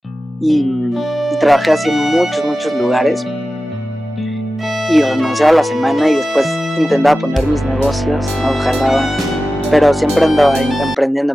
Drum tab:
HH |--------|--------|xxxxxxxx|
SD |--------|--------|----o---|
BD |--------|--------|o-------|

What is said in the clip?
y, y trabajé así en muchos, muchos lugares y renunciaba a la semana y después intentaba poner mis negocios, no jalaban, pero siempre andaba emprendiendo,